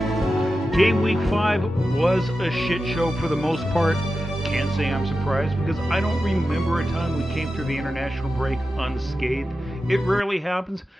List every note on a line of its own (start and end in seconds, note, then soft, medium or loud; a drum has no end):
0.00 0.19 A1 medium
0.00 0.75 A2 medium
0.00 0.75 E3 medium
0.00 0.70 C#4 medium
0.00 0.99 C#4 medium
0.00 0.19 E4 loud
0.00 0.20 E4 loud
0.00 0.70 E4 medium
0.00 0.71 C#5 medium
0.00 0.20 E5 medium
0.00 0.73 A5 medium
0.00 0.59 E6 medium
0.08 0.75 A4 medium
0.20 0.73 G1 medium
0.20 0.73 C#4 medium
0.20 0.59 F#4 loud
0.20 1.25 E5 medium
0.20 0.58 F#5 medium
0.20 concert bass drum medium
0.20 snare medium
0.34 1.38 C#5 medium
0.47 0.75 A5 medium
0.59 0.72 E4 medium
0.59 0.65 E5 medium
0.59 1.63 E6 medium
0.72 1.54 F#1 medium
0.72 1.79 F#2 medium
0.72 1.51 A#3 medium
0.72 1.55 C#4 medium
0.72 0.91 E4 medium
0.72 1.55 E4 medium
0.72 1.50 F#4 medium
0.72 1.54 C#5 medium
0.72 1.49 F#5 medium
0.72 0.91 A#5 medium
0.72 1.56 A#5 medium
0.72 0.98 C#6 medium
0.72 concert bass drum medium
0.72 snare medium
0.87 1.79 C#3 soft
1.00 1.79 C#4 medium
1.13 1.79 A#4 medium
1.26 1.79 E5 medium
1.26 concert bass drum medium
1.26 snare medium
1.39 1.79 C#5 medium
1.51 1.79 A#5 medium
1.59 3.71 B2 medium
1.64 3.73 B3 medium
1.64 1.79 E6 medium
1.68 3.76 F#4 soft
1.73 2.49 B2 medium
1.73 2.48 B4 medium
1.73 3.73 D5 soft
1.77 3.74 B1 medium
1.77 3.74 B2 medium
1.77 1.89 B3 medium
1.77 1.89 F#4 medium
1.77 2.49 B5 medium
1.90 2.02 D4 medium
1.90 2.02 B4 soft
2.03 2.15 B3 soft
2.03 2.15 F#4 soft
2.16 2.28 D4 medium
2.16 2.28 B4 medium
2.28 2.39 B3 soft
2.28 2.39 F#4 soft
2.41 2.53 D4 medium
2.41 2.53 B4 medium
2.53 2.65 B3 medium
2.53 2.65 F#4 medium
2.53 2.78 C#5 medium
2.53 2.78 C#6 medium
2.66 2.78 D4 medium
2.66 2.78 B4 medium
2.77 2.90 B3 medium
2.77 2.90 F#4 medium
2.77 3.51 D5 medium
2.77 3.51 D6 medium
2.91 3.03 D4 medium
2.91 3.03 B4 medium
3.05 3.16 B3 medium
3.05 3.16 F#4 medium
3.17 3.29 D4 medium
3.17 3.28 B4 medium
3.29 3.40 B3 medium
3.29 3.40 F#4 medium
3.42 3.54 D4 soft
3.42 3.54 B4 soft
3.53 3.66 B3 medium
3.53 3.66 F#4 medium
3.53 3.78 E5 medium
3.53 3.61 E6 medium
3.61 5.70 G2 medium
3.65 5.72 A#3 medium
3.65 3.78 D4 medium
3.65 3.78 B4 medium
3.70 5.66 G4 medium
3.74 5.72 G2 medium
3.74 5.76 D5 medium
3.74 4.27 D5 medium
3.74 4.26 D6 loud
3.78 5.73 G1 medium
3.78 3.90 G3 medium
3.78 3.90 G4 medium
3.92 4.03 A#3 medium
3.92 4.03 A#4 medium
4.04 4.16 G3 medium
4.04 4.16 G4 medium
4.16 4.28 A#3 medium
4.16 4.28 A#4 medium
4.27 4.40 G3 medium
4.27 4.40 G4 medium
4.27 4.77 D5 medium
4.27 4.76 D6 loud
4.41 4.53 A#3 medium
4.41 4.53 A#4 medium
4.54 4.66 G3 medium
4.54 4.66 G4 medium
4.65 4.78 A#3 medium
4.65 4.78 A#4 medium
4.78 4.89 G3 medium
4.78 4.89 G4 medium
4.78 5.51 G4 medium
4.78 5.52 G5 medium
4.90 5.03 A#3 medium
4.90 5.02 A#4 medium
5.03 5.15 G3 medium
5.03 5.15 G4 medium
5.15 5.27 A#3 medium
5.15 5.27 A#4 medium
5.26 5.38 G3 medium
5.26 5.38 G4 medium
5.39 5.51 A#3 medium
5.39 5.51 A#4 medium
5.50 5.63 G3 medium
5.50 5.63 G4 medium
5.58 7.70 E2 medium
5.58 5.75 A#4 soft
5.63 5.76 A#3 medium
5.63 7.72 B3 medium
5.67 9.57 G4 medium
5.72 5.87 G3 medium
5.72 5.87 G4 medium
5.72 7.71 E5 medium
5.72 6.47 B5 loud
5.76 7.73 E1 medium
5.76 7.73 E2 medium
5.76 6.47 B4 medium
5.88 6.01 B3 medium
5.88 6.01 E4 medium
6.00 6.13 G3 soft
6.00 6.13 G4 medium
6.13 6.26 B3 medium
6.13 6.26 E4 medium
6.24 6.37 G3 medium
6.24 6.37 G4 medium
6.37 6.51 B3 medium
6.37 6.50 E4 soft
6.49 6.63 G3 medium
6.49 6.63 G4 medium
6.49 6.77 C#5 medium
6.49 6.75 C#6 medium
6.62 6.75 B3 medium
6.62 6.75 E4 soft
6.74 6.87 G3 medium
6.74 6.87 G4 medium
6.74 7.01 D5 medium
6.74 7.00 D6 medium
6.88 7.01 B3 medium
6.88 7.01 E4 medium
6.98 7.12 G3 soft
6.98 7.12 G4 soft
6.98 7.77 E5 medium
6.98 7.76 E6 medium
7.11 7.25 B3 soft
7.11 7.25 E4 soft
7.25 7.37 G3 soft
7.25 7.37 G4 soft
7.37 7.51 B3 soft
7.37 7.50 E4 soft
7.49 7.63 G3 soft
7.49 7.63 G4 soft
7.58 9.75 C3 soft
7.58 7.76 B3 soft
7.58 7.74 E4 soft
7.63 9.77 C4 soft
7.67 9.80 E4 soft
7.72 7.88 G3 soft
7.72 7.88 E4 soft
7.72 9.82 E5 soft
7.77 9.59 C2 medium
7.77 8.23 C3 medium
7.77 9.54 G4 medium
7.77 9.57 G5 medium
7.89 8.02 C4 soft
7.89 8.02 G4 soft
8.02 8.15 G3 soft
8.02 8.16 E4 soft
8.15 8.29 C4 soft
8.15 8.29 G4 soft
8.29 9.02 C3 medium
8.29 8.41 G3 soft
8.29 8.41 E4 soft
8.43 8.55 C4 soft
8.43 8.55 G4 soft
8.55 8.67 G3 soft
8.55 8.68 E4 soft
8.68 8.81 C4 soft
8.68 8.81 G4 soft
8.81 8.93 G3 soft
8.81 8.93 E4 soft
8.93 9.06 C4 soft
8.93 9.06 G4 soft
9.05 9.31 D3 medium
9.05 9.19 G3 soft
9.05 9.19 E4 soft
9.19 9.31 C4 soft
9.19 9.32 G4 soft
9.32 9.82 E3 medium
9.32 9.44 G3 soft
9.32 9.44 E4 soft
9.46 9.58 C4 soft
9.46 9.58 G4 soft
9.58 9.70 G3 soft
9.58 9.71 E4 soft
9.65 10.20 B2 soft
9.69 9.84 C4 soft
9.69 10.20 D4 soft
9.69 9.83 G4 soft
9.74 10.20 F#4 soft
9.78 10.20 B4 soft
9.83 10.20 B1 medium
9.83 10.20 B2 medium
9.83 9.96 B3 soft
9.83 9.95 F#4 soft
9.83 10.20 B4 medium
9.83 10.20 B5 medium
9.96 10.08 D4 soft
9.96 10.09 B4 soft
10.10 10.20 B3 soft
10.10 10.20 F#4 soft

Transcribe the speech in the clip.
Game week five was a shit show for the most part. Can't say I'm surprised because I don't remember a time we came through the international break unscathed. It rarely happens.